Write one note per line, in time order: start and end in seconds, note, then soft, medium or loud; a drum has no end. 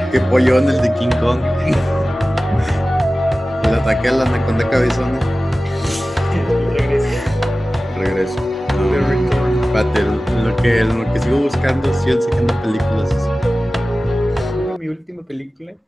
0.00 0.14 F#3 soft
0.00 0.15 C#4 medium
0.00 1.69 D#4 medium
0.00 0.15 F4 medium
0.00 6.75 C#5 medium
0.00 0.48 D#5 loud
0.00 1.69 D#5 medium
0.00 1.70 C#6 medium
0.14 1.07 F#2 medium
0.14 0.31 D#3 medium
0.14 0.31 F#3 medium
0.14 0.30 C#4 medium
0.14 cajon bass loud
0.14 cajon slap soft
0.18 0.28 F4 medium
0.29 0.64 F#3 soft
0.29 0.63 C#4 medium
0.29 0.61 F4 medium
0.29 cajon slap soft
0.47 1.39 D#5 loud
0.47 cajon bass loud
0.62 0.96 F#3 soft
0.62 0.94 C#4 medium
0.62 0.92 F4 medium
0.79 cajon bass medium
0.93 1.09 C#4 soft
0.93 1.10 F4 medium
0.93 cajon slap soft
0.97 1.09 F#3 soft
1.09 1.35 D#2 medium
1.09 1.26 D#3 medium
1.09 1.26 F#3 medium
1.09 1.25 C#4 medium
1.09 1.23 F4 medium
1.09 cajon slap loud
1.24 1.40 F#3 soft
1.24 1.42 C#4 medium
1.24 1.41 F4 medium
1.24 cajon slap soft
1.40 1.67 F1 medium
1.40 1.73 D#3 medium
1.40 1.71 F#3 medium
1.40 1.73 C#4 medium
1.40 1.76 D#5 loud
1.40 cajon slap soft
1.44 1.74 F4 medium
1.58 cajon slap soft
1.72 2.11 F#1 loud
1.72 2.02 F#3 medium
1.72 2.04 A#3 medium
1.72 2.05 E4 medium
1.72 6.75 G4 medium
1.72 2.06 G4 medium
1.72 2.08 C#5 loud
1.72 6.75 E5 medium
1.72 6.75 A#5 medium
1.72 cajon bass loud
2.04 2.20 F#3 medium
2.04 2.21 A#3 medium
2.04 2.21 E4 medium
2.04 2.19 G4 medium
2.04 2.39 E5 loud
2.04 cajon slap soft
2.20 2.59 G1 medium
2.20 2.36 E4 soft
2.20 2.36 G4 medium
2.20 cajon bass loud
2.24 2.35 A#3 soft
2.36 2.66 F#3 medium
2.36 2.67 A#3 medium
2.36 2.68 E4 medium
2.36 2.69 G4 medium
2.36 2.85 F#5 loud
2.36 cajon slap loud
2.67 3.59 F#1 loud
2.67 2.84 F#3 medium
2.67 2.84 A#3 medium
2.67 2.84 E4 medium
2.67 cajon bass loud
2.67 cajon slap soft
2.71 2.82 G4 medium
2.83 3.15 E4 soft
2.83 3.13 G4 medium
2.83 3.03 F#5 loud
2.83 cajon slap soft
2.87 3.17 A#3 soft
3.00 3.63 E5 loud
3.00 cajon bass loud
3.15 3.49 A#3 soft
3.15 3.47 E4 soft
3.15 3.45 G4 medium
3.32 cajon bass medium
3.46 3.62 A#3 soft
3.46 3.63 E4 soft
3.46 3.63 G4 medium
3.46 cajon slap soft
3.62 3.96 C#2 medium
3.62 3.79 F#3 medium
3.62 3.79 A#3 medium
3.62 3.79 E4 medium
3.62 3.77 G4 medium
3.62 4.30 E5 loud
3.62 cajon slap loud
3.78 3.94 A#3 soft
3.78 3.96 E4 medium
3.78 3.94 G4 medium
3.94 4.21 A#1 medium
3.94 4.25 F#3 medium
3.94 4.26 A#3 medium
3.94 4.26 E4 medium
3.94 4.27 G4 medium
3.94 cajon slap soft
4.10 cajon slap soft
4.26 4.64 F#1 loud
4.26 4.55 F#3 medium
4.26 4.57 A#3 medium
4.26 4.58 E4 medium
4.26 4.59 G4 medium
4.26 4.90 C#5 loud
4.26 cajon bass loud
4.56 4.73 F#3 medium
4.56 4.74 A#3 medium
4.56 4.73 E4 medium
4.56 cajon slap soft
4.60 4.70 G4 medium
4.72 5.12 A#1 medium
4.72 4.89 E4 soft
4.72 4.88 G4 medium
4.72 cajon slap soft
4.76 4.88 A#3 soft
4.88 5.18 F#3 medium
4.88 5.20 A#3 medium
4.88 5.21 E4 medium
4.88 5.22 G4 medium
4.88 cajon slap loud
5.20 6.12 F#1 loud
5.20 5.36 F#3 medium
5.20 5.37 A#3 medium
5.20 5.37 E4 medium
5.20 5.34 G4 medium
5.20 cajon bass loud
5.20 cajon slap soft
5.36 5.70 A#3 soft
5.36 5.68 E4 medium
5.36 5.66 G4 medium
5.36 cajon slap soft
5.53 cajon bass loud
5.68 6.02 A#3 soft
5.68 6.01 E4 medium
5.68 5.98 G4 medium
5.84 cajon bass medium
6.00 6.16 E4 medium
6.00 6.16 G4 medium
6.00 cajon slap soft
6.04 6.16 A#3 soft
6.16 6.42 F#1 medium
6.16 6.32 F#3 medium
6.16 6.32 A#3 medium
6.16 6.32 E4 medium
6.16 6.30 G4 loud
6.16 cajon slap loud
6.31 6.47 A#3 soft
6.31 6.48 E4 medium
6.31 6.47 G4 medium
6.47 6.73 A#1 medium
6.47 6.78 F#3 medium
6.47 6.79 A#3 medium
6.47 6.80 E4 medium
6.47 6.81 G4 medium
6.47 6.81 A#4 medium
6.47 cajon slap soft
6.63 cajon slap soft
6.78 7.17 B1 loud
6.78 7.08 B2 medium
6.78 7.10 F#3 medium
6.78 7.11 B3 medium
6.78 7.11 D4 medium
6.78 11.80 F#4 medium
6.78 7.13 G#4 loud
6.78 11.80 B4 medium
6.78 11.80 D5 medium
6.78 11.80 B5 medium
6.78 cajon bass loud
7.09 7.26 B2 medium
7.09 7.27 F#3 medium
7.09 7.26 B3 medium
7.09 7.74 B4 loud
7.09 cajon slap soft
7.13 7.24 D4 medium
7.26 7.74 G#1 medium
7.26 7.41 F#3 soft
7.26 7.43 B3 medium
7.26 7.42 D4 medium
7.26 cajon bass medium
7.42 7.58 B2 medium
7.42 7.58 F#3 medium
7.42 7.58 B3 medium
7.42 7.55 D4 medium
7.42 cajon slap loud
7.56 7.74 B3 soft
7.56 7.73 D4 soft
7.61 7.73 F#3 soft
7.73 8.65 F#1 medium
7.73 7.89 B2 medium
7.73 7.90 F#3 medium
7.73 7.90 B3 medium
7.73 7.87 D4 medium
7.73 cajon bass loud
7.73 cajon slap soft
7.89 8.21 B3 medium
7.89 8.19 D4 medium
7.89 cajon slap soft
7.93 8.23 F#3 soft
8.05 11.18 F#4 loud
8.05 cajon bass loud
8.20 8.52 B3 soft
8.20 8.51 D4 medium
8.24 8.54 F#3 soft
8.37 cajon bass medium
8.52 8.68 F#3 soft
8.52 8.69 B3 medium
8.52 8.68 D4 medium
8.52 cajon slap soft
8.68 8.94 C#2 medium
8.68 8.84 B2 medium
8.68 8.85 F#3 medium
8.68 8.85 B3 medium
8.68 8.83 D4 medium
8.68 cajon slap loud
8.84 9.00 F#3 medium
8.84 9.01 B3 medium
8.84 9.00 D4 medium
8.99 9.26 B1 medium
8.99 9.30 B2 medium
8.99 9.31 F#3 medium
8.99 9.32 B3 medium
8.99 9.33 D4 medium
8.99 cajon slap soft
9.16 cajon slap soft
9.31 9.79 B1 loud
9.31 9.62 B2 medium
9.31 9.63 F#3 medium
9.31 9.64 B3 medium
9.31 9.64 D4 loud
9.31 cajon bass loud
9.48 cajon slap soft
9.63 9.79 B2 medium
9.63 9.80 F#3 medium
9.63 9.79 B3 medium
9.63 9.77 D4 medium
9.63 cajon bass medium
9.79 10.17 D2 medium
9.79 9.94 F#3 soft
9.79 9.95 B3 medium
9.79 9.95 D4 medium
9.79 cajon slap soft
9.94 10.10 B2 medium
9.94 10.11 F#3 medium
9.94 10.11 B3 loud
9.94 10.09 D4 loud
9.94 cajon slap loud
10.10 10.26 F#3 soft
10.10 10.27 B3 medium
10.10 10.26 D4 medium
10.10 cajon slap soft
10.26 10.52 B1 loud
10.26 10.42 B2 medium
10.26 10.43 F#3 medium
10.26 10.42 B3 medium
10.26 10.40 D4 medium
10.26 cajon bass medium
10.26 cajon slap soft
10.42 10.75 F#3 soft
10.42 10.73 B3 medium
10.42 10.71 D4 medium
10.42 cajon slap soft
10.58 10.71 B1 loud
10.58 cajon bass loud
10.72 10.87 A#1 medium
10.72 11.06 B3 medium
10.72 11.03 D4 medium
10.72 cajon slap soft
10.77 11.07 F#3 medium
10.90 cajon bass medium
11.04 11.18 B1 medium
11.04 11.20 F#3 medium
11.04 11.21 B3 medium
11.04 11.21 D4 medium
11.04 cajon slap soft
11.21 11.34 D2 medium
11.21 11.37 B2 medium
11.21 11.37 F#3 medium
11.21 11.37 B3 medium
11.21 11.35 D4 loud
11.21 cajon slap medium
11.36 11.52 F#3 medium
11.36 11.53 B3 medium
11.36 11.53 D4 medium
11.36 cajon slap soft
11.51 11.78 F1 medium
11.51 11.84 B2 medium
11.51 11.83 F#3 medium
11.51 11.85 B3 medium
11.51 cajon slap medium
11.55 11.86 D4 medium
11.69 cajon slap medium
11.84 12.09 F#1 medium
11.84 12.00 F#2 medium
11.84 12.00 F#3 medium
11.84 12.00 A#3 medium
11.84 11.98 C#4 medium
11.84 14.76 F#4 medium
11.84 14.34 A#4 medium
11.84 12.51 A#4 loud
11.84 14.35 C#5 medium
11.84 14.34 A#5 medium
11.84 cajon bass loud
11.99 12.33 F#3 soft
11.99 12.32 A#3 soft
11.99 12.29 C#4 soft
12.16 cajon slap soft
12.31 12.57 F#1 medium
12.31 12.47 F#3 soft
12.31 12.47 A#3 soft
12.31 12.47 C#4 medium
12.31 cajon bass medium
12.46 12.76 F#2 medium
12.46 12.78 F#3 medium
12.46 12.79 A#3 medium
12.46 12.80 C#4 medium
12.46 13.12 C#5 loud
12.46 cajon slap loud
12.77 13.05 F#1 loud
12.77 13.26 F#2 medium
12.77 13.26 F#3 medium
12.77 13.26 A#3 medium
12.77 13.24 C#4 medium
12.77 cajon bass medium
12.77 cajon slap soft
12.95 cajon slap soft
13.11 13.36 C#2 medium
13.11 13.41 C#5 loud
13.11 cajon bass medium
13.25 13.40 F#3 soft
13.25 13.42 A#3 soft
13.25 13.41 C#4 soft
13.40 13.68 A#1 medium
13.40 13.57 F#2 medium
13.40 13.58 F#3 medium
13.40 13.58 A#3 medium
13.40 13.56 C#4 medium
13.40 13.69 A#4 medium
13.40 cajon bass medium
13.57 13.73 F#3 soft
13.57 13.74 A#3 soft
13.57 13.73 C#4 soft
13.69 13.78 A#4 medium
13.73 13.99 A#1 medium
13.73 14.03 F#2 medium
13.73 14.05 F#3 medium
13.73 14.06 A#3 medium
13.73 14.06 C#4 medium
13.73 14.42 G#4 medium
13.73 cajon slap loud
14.04 14.36 A#1 medium
14.04 14.35 F#2 medium
14.04 14.35 F#3 medium
14.04 14.37 A#3 medium
14.04 cajon slap soft
14.09 14.38 C#4 medium
14.21 cajon slap soft
14.36 14.62 G#1 loud
14.36 14.52 G#2 medium
14.36 14.53 F#3 medium
14.36 14.53 B3 medium
14.36 14.50 D#4 medium
14.36 14.76 B4 medium
14.36 14.76 D#5 medium
14.36 14.76 G#5 medium
14.36 cajon bass loud
14.40 14.76 F#4 loud
14.52 14.76 F#3 soft
14.52 14.76 B3 soft
14.52 14.76 D#4 soft
14.68 cajon slap soft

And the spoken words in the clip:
Qué pollón el de King Kong. El ataque a la anaconda cabezona. El regreso. Regreso. Um, The Return. espérate, en en lo que, en lo que sigo buscando, siguen sacando películas así. Bueno, mi última película.